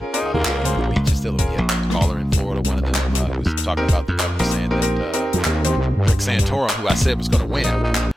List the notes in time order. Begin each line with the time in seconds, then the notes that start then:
Already playing: C#4 F4 G#4 A#4
0.14 C#4 D#4 F4 G#4 A#4, closed hi-hat
0.34 D#2 A#3
0.44 C#2, clap, closed hi-hat
0.65 C#4 F4 G#4 C5, closed hi-hat
0.76 A#1
0.96 C#2
1.07 kick, closed hi-hat
1.38 C#4 F4 G#4 A#4, kick, closed hi-hat
1.58 A#1
1.69 clap, closed hi-hat
1.90 snare
2.01 C#2, kick, closed hi-hat
2.32 C2, kick, closed hi-hat
2.63 C2, closed hi-hat
2.95 clap, closed hi-hat
3.15 closed hi-hat
3.26 C2
3.46 D#2
3.57 closed hi-hat
3.77 C4 D#4 G4 A#4
3.88 D2, kick, closed hi-hat
4.08 F2
4.19 clap, closed hi-hat
4.39 A#1 C4 D#4 G4 A#4, closed hi-hat
4.51 closed hi-hat
4.71 C4 D#4 G4 A#4
4.82 C4 D#4 G4 A#4, closed hi-hat
5.13 C4 D#4 G4 A#4, closed hi-hat
5.33 F2, closed hi-hat
5.45 D#2, clap, closed hi-hat
5.64 C4 D#4 G4 C5, closed hi-hat
5.76 C2
5.96 G2
6.07 kick, closed hi-hat
6.39 kick, closed hi-hat
6.70 clap, closed hi-hat
6.89 A#1, snare, closed hi-hat
7.01 kick, closed hi-hat
7.32 A#1, kick, closed hi-hat
7.64 A#1 D#4, closed hi-hat
7.84 D#4
7.95 D#4, clap, closed hi-hat